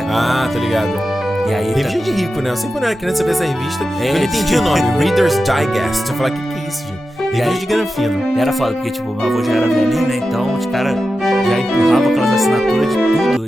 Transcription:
Already playing: cello E2, viola C#4, violin E5 A5
0.21 viola D4
0.45 cello F#2, violin D5 B5
0.72 violin A5
0.84 viola A4
0.95 cello G2, violin B4 G5, viola D5
1.21 viola B4
1.47 viola A4, violin E5 G5
1.73 viola G4
1.98 cello A2, viola F#4, violin D5 F#5
2.51 cello A2, violin C#5 A5
3.03 cello D2, viola A4, violin F#5 A5
3.30 viola F#4
3.55 cello F#2, viola E4, violin A5
3.81 viola D4
4.04 cello E2, viola C#4, violin G5 A5
4.30 viola D4
4.53 cello F#2, violin F#5 B5
4.78 violin A5
4.94 viola A4
5.05 cello G2, viola B4, violin D5 G5
5.31 viola G4
5.55 cello A2, viola F#4, violin C#5 F#5
5.84 viola E4
6.09 cello D3, viola D4, violin F#5
6.13 violin D5
7.17 cello G4, violin G4 G5, viola G4
7.43 viola F#4, cello F#4, violin F#4 F#5
7.69 viola E4, cello E4, violin E4 E5
7.95 cello D4, viola D4, violin D4 D5
8.19 violin C4 C5, viola C4, cello C4
9.19 viola B3, cello F#4, violin D#5 F#5
9.45 cello E4, violin D#5 E5
9.71 viola B3, cello D#4, violin D#5
9.96 cello C4, violin C5 D#5
10.21 viola G3, cello B3, violin B4 E5
10.48 violin E5
10.71 viola G3, violin E5
10.96 violin E5
11.19 viola G3, cello G4, violin D5 G5
11.32 violin B4
11.44 cello F#4, violin D5 F#5
11.58 violin B4
11.69 viola B3, cello E4, violin D5 E5
11.81 violin B4
11.93 cello D4, violin D5
12.07 violin B4
12.18 viola A3, violin A4 A5, cello A4
12.32 violin C5
12.44 cello G4, violin A4 G5
12.56 violin C5
12.68 viola A3, cello F#4, violin C5 F#5
12.82 violin D5
12.92 cello E4, violin C5 E5
13.06 violin D5
13.17 viola B3, cello G4, violin B4 G5
13.31 violin D5

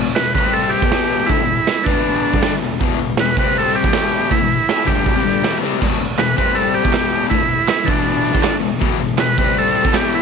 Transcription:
Already playing: distorted electric guitar E2 B2
0.15 distorted electric guitar E2 B2, transistor combo organ B4, snare, open hi-hat
0.35 distorted electric guitar C3 G3 C4, transistor combo organ B4, kick
0.53 transistor combo organ A4, open hi-hat
0.69 transistor combo organ G4
0.82 distorted electric guitar E2 B2 E3, kick
0.92 snare, open hi-hat
1.26 distorted electric guitar D3, transistor combo organ E4, kick, open hi-hat
1.30 distorted electric guitar A3
1.40 distorted electric guitar E2 B2
1.67 snare, open hi-hat
1.83 distorted electric guitar E2 B2, transistor combo organ D4, kick
1.88 distorted electric guitar E3
2.06 open hi-hat
2.34 distorted electric guitar G2 D3 G3, kick
2.43 snare, open hi-hat
2.52 muted distorted electric guitar stroke
2.61 distorted electric guitar E2 B2
2.80 distorted electric guitar E2 B2 E3, kick, open hi-hat
2.99 distorted electric guitar E2 B2
3.17 distorted electric guitar E2 B2, transistor combo organ B4, snare, open hi-hat
3.37 distorted electric guitar C3 G3 C4, transistor combo organ B4, kick
3.55 transistor combo organ A4, open hi-hat
3.75 transistor combo organ G4
3.83 distorted electric guitar E2 B2 E3, kick
3.93 snare, open hi-hat
4.30 distorted electric guitar D3 A3, transistor combo organ E4, kick, open hi-hat
4.39 distorted electric guitar E2 B2
4.69 snare, open hi-hat
4.85 distorted electric guitar G2 D3 G3, transistor combo organ G4, kick
5.05 distorted electric guitar E2 B2, kick, open hi-hat
5.14 distorted electric guitar C3 G3
5.24 distorted electric guitar G2 D3 G3
5.43 distorted electric guitar E2 B2 E3, snare, open hi-hat
5.61 distorted electric guitar C3 G3 C4, snare
5.80 distorted electric guitar E2 B2 E3, kick, open hi-hat, crash
5.99 distorted electric guitar E2 B2
6.18 distorted electric guitar E2 B2, transistor combo organ B4, snare, clap, open hi-hat
6.36 distorted electric guitar C3 G3 C4, transistor combo organ B4, kick
6.55 transistor combo organ A4, open hi-hat
6.74 transistor combo organ G4
6.83 distorted electric guitar E2 B2 E3, kick
6.93 snare, clap, open hi-hat
7.29 distorted electric guitar D3 A3, transistor combo organ E4, kick, open hi-hat
7.38 distorted electric guitar E2 B2
7.68 snare, clap, open hi-hat
7.85 distorted electric guitar E2 B2 E3, transistor combo organ D4, kick
8.06 open hi-hat
8.32 distorted electric guitar G2 D3 G3, kick
8.43 snare, clap, open hi-hat
8.50 muted distorted electric guitar stroke
8.60 distorted electric guitar E2 B2
8.79 distorted electric guitar E2 B2 E3, kick, open hi-hat
8.99 distorted electric guitar E2 B2
9.18 distorted electric guitar E2 B2, transistor combo organ B4, snare, clap, open hi-hat
9.38 distorted electric guitar C3 G3 C4, transistor combo organ B4, kick
9.58 transistor combo organ A4, open hi-hat
9.84 distorted electric guitar E2 B2 E3, kick
9.94 transistor combo organ G4, snare, clap, open hi-hat
10.15 transistor combo organ E4

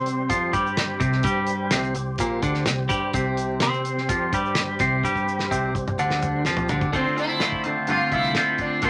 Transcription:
Already playing: fingered electric bass C3, tonewheel organ G3 C4 G4 C5, clean electric guitar C4
0.06 closed hi-hat, shaker
0.29 fingered electric bass F2, clean electric guitar F3, kick, closed hi-hat, shaker
0.53 fingered electric bass G2, clean electric guitar G3, kick, closed hi-hat, shaker
0.66 shaker
0.77 snare, closed hi-hat, shaker
1.00 fingered electric bass C2, clean electric guitar C3, kick, closed hi-hat, shaker
1.12 snare
1.23 fingered electric bass G2, clean electric guitar G3, kick, closed hi-hat, shaker
1.47 closed hi-hat, shaker
1.71 fingered electric bass C2, clean electric guitar C3, snare, closed hi-hat, shaker
1.84 shaker
1.95 fingered electric bass C2, clean electric guitar C3, closed hi-hat, shaker
2.18 fingered electric bass A#1, clean electric guitar A#2, kick, closed hi-hat, shaker
2.42 fingered electric bass D2, clean electric guitar D3, kick, closed hi-hat, shaker
2.54 snare, shaker
2.66 fingered electric bass C2, clean electric guitar C3, snare, closed hi-hat, shaker
2.89 fingered electric bass G2, clean electric guitar G3, kick, closed hi-hat, shaker
3.13 fingered electric bass C2, clean electric guitar C3, kick, closed hi-hat, shaker
3.37 closed hi-hat, shaker
3.60 fingered electric bass C3, clean electric guitar C4, snare, closed hi-hat, shaker
3.74 shaker
3.85 closed hi-hat, shaker
3.98 snare
4.09 fingered electric bass F2, clean electric guitar F3, kick, closed hi-hat, shaker
4.33 fingered electric bass G2, clean electric guitar G3, kick, closed hi-hat, shaker
4.46 shaker
4.55 snare, closed hi-hat, shaker
4.79 fingered electric bass C2, clean electric guitar C3, kick, snare, closed hi-hat, shaker
5.04 fingered electric bass G2, clean electric guitar G3, kick, shaker
5.16 kick, shaker
5.28 shaker
5.39 snare, shaker
5.51 fingered electric bass C2, clean electric guitar C3, kick, shaker
5.75 fingered electric bass C2, clean electric guitar C3, kick, shaker
5.88 mid tom, shaker
5.99 fingered electric bass D2, clean electric guitar D3, shaker
6.10 snare, shaker
6.22 mid tom, shaker
6.45 fingered electric bass F2, clean electric guitar F3, snare, shaker
6.57 floor tom, shaker
6.69 fingered electric bass D2, clean electric guitar D3, floor tom, shaker
6.81 kick, shaker
6.92 fingered electric bass D2, clean electric guitar D3 A3 C4 F4, sitar C4, kick, closed hi-hat
7.07 fingered electric bass D3
7.16 clean electric guitar A3 C4 F4, sitar E4, closed hi-hat
7.40 clean electric guitar D3 A3 C4 F4, snare, closed hi-hat
7.52 kick
7.64 fingered electric bass D3, clean electric guitar A3 C4 F4, closed hi-hat
7.68 sitar D4
7.87 fingered electric bass G2, clean electric guitar D3 A3 C4, sitar F4, closed hi-hat
7.91 clean electric guitar F4
8.11 fingered electric bass C2, clean electric guitar A3 C4 F4, sitar E4, kick, closed hi-hat
8.23 snare
8.35 clean electric guitar D3 A3 C4, snare, closed hi-hat
8.39 clean electric guitar F4
8.58 sitar D4, kick, closed hi-hat
8.82 fingered electric bass D2, clean electric guitar D3 A3 C4 F4, sitar C4, kick, closed hi-hat

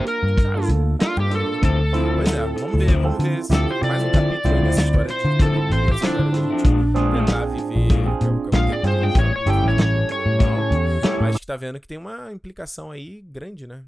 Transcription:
Already playing: tine electric piano A#3 D4 F4 A#4
0.07 electric slide guitar A#4, closed hi-hat
0.23 picked electric bass G2
0.38 kick, closed hi-hat
0.55 tine electric piano A#3 D4 F4 A4
0.69 picked electric bass D2, closed hi-hat
0.99 tine electric piano A#3 D4 F4 A4, electric slide guitar F4, snare, closed hi-hat
1.17 picked electric bass G2, electric slide guitar G4
1.30 tine electric piano A#3 D4 F4 A4, closed hi-hat
1.35 electric slide guitar A4
1.62 picked electric bass D2, clean electric guitar D3 F3 C4 E4, electric slide guitar A4, kick, closed hi-hat
1.80 muted clean electric guitar stroke
1.92 clean electric guitar D3 F3 C4 E4, tine electric piano C4 E4 F4 A4, closed hi-hat
2.11 clean electric guitar F3 C4 E4
2.25 muted clean electric guitar stroke, snare, closed hi-hat
2.56 muted clean electric guitar stroke, closed hi-hat
2.74 picked electric bass D2, muted clean electric guitar stroke
2.87 clean electric guitar D3 F3 C4 E4, kick, closed hi-hat
3.04 tine electric piano C4 E4 F4 A4, muted clean electric guitar stroke
3.19 picked electric bass D3, muted clean electric guitar stroke, closed hi-hat
3.50 picked electric bass D2, clean electric guitar D3 F3 C4 E4, tine electric piano C4 E4 F4 G4, snare, closed hi-hat
3.54 electric slide guitar A4
3.68 electric slide guitar C5, muted clean electric guitar stroke
3.81 picked electric bass C3, tine electric piano C4 E4 F4 A4, electric slide guitar D5, muted clean electric guitar stroke, closed hi-hat
4.00 clean electric guitar F3 C4 E4
4.14 picked electric bass D3, clean electric guitar D3 F3 C4 E4, kick, closed hi-hat
4.32 muted clean electric guitar stroke
4.45 picked electric bass C2, clean electric guitar D3 F3 C4 E4, tine electric piano C4 E4 F4 C5, closed hi-hat
4.62 picked electric bass D2, clean electric guitar F3 C4 E4
4.76 picked electric bass D2, muted clean electric guitar stroke, snare, closed hi-hat
4.94 kick
5.08 electric slide guitar C5, muted clean electric guitar stroke, closed hi-hat
5.25 picked electric bass D3, muted clean electric guitar stroke
5.39 clean electric guitar D3 F3 C4 E4, electric slide guitar A4, kick, closed hi-hat
5.55 tine electric piano C4 E4 F4 A4, muted clean electric guitar stroke
5.70 picked electric bass A1, electric slide guitar C5, muted clean electric guitar stroke, closed hi-hat
5.88 electric slide guitar G4, kick
6.01 clean electric guitar D3 F3 C4 E4, tine electric piano C4 E4 F4 A4, snare, closed hi-hat
6.05 electric slide guitar D4
6.19 picked electric bass D3, muted clean electric guitar stroke
6.32 tine electric piano C4 E4 F4 A4, muted clean electric guitar stroke, snare, closed hi-hat
6.51 clean electric guitar F3 C4 E4
6.64 picked electric bass A#1, clean electric guitar A#2 G#3 D4 F4, kick, closed hi-hat
6.82 muted clean electric guitar stroke
6.94 clean electric guitar A#2 G#3 D4 F4, tine electric piano C4 D4 F4 G#4, snare, closed hi-hat
7.13 clean electric guitar G#3 D4 F4
7.27 muted clean electric guitar stroke, snare, closed hi-hat
7.58 muted clean electric guitar stroke, closed hi-hat
7.76 picked electric bass A#1, muted clean electric guitar stroke
7.90 clean electric guitar A#2 G#3 D4 F4, kick, closed hi-hat
8.06 tine electric piano C4 D4 F4 G#4, muted clean electric guitar stroke
8.21 picked electric bass A#2, muted clean electric guitar stroke, closed hi-hat
8.52 picked electric bass A#1, clean electric guitar A#2 G#3 D4 F4, tine electric piano C4 D4 F4 G#4, electric slide guitar F5, snare, closed hi-hat
8.71 electric slide guitar D5, muted clean electric guitar stroke
8.83 picked electric bass G2, tine electric piano C4 D4 F4 G#4, muted clean electric guitar stroke, snare, closed hi-hat
8.87 electric slide guitar C5
9.01 clean electric guitar G#3 D4 F4, electric slide guitar G5
9.15 picked electric bass A1, clean electric guitar A2 G3 C#4 E4, kick, closed hi-hat
9.19 electric slide guitar C#5
9.32 electric slide guitar C#5, muted clean electric guitar stroke
9.45 picked electric bass G1, clean electric guitar A2 G3 C#4 E4, tine electric piano C#4 E4 G4 A4, closed hi-hat
9.50 electric slide guitar G5
9.63 picked electric bass A1, clean electric guitar G3 C#4 E4
9.68 electric slide guitar C#5
9.77 picked electric bass A1, muted clean electric guitar stroke, snare, closed hi-hat
9.82 electric slide guitar C#5
10.09 electric slide guitar C#5, muted clean electric guitar stroke, closed hi-hat
10.26 picked electric bass A2, muted clean electric guitar stroke
10.39 clean electric guitar A2 G3 C#4 E4, kick, closed hi-hat
10.57 tine electric piano C#4 E4 G4 A4, muted clean electric guitar stroke
10.71 picked electric bass E2, muted clean electric guitar stroke, closed hi-hat
11.03 clean electric guitar A2 G3 C#4 E4, tine electric piano C#4 E4 G4 A4, snare, closed hi-hat
11.20 picked electric bass A2, muted clean electric guitar stroke
11.34 tine electric piano C#4 E4 G4, closed hi-hat

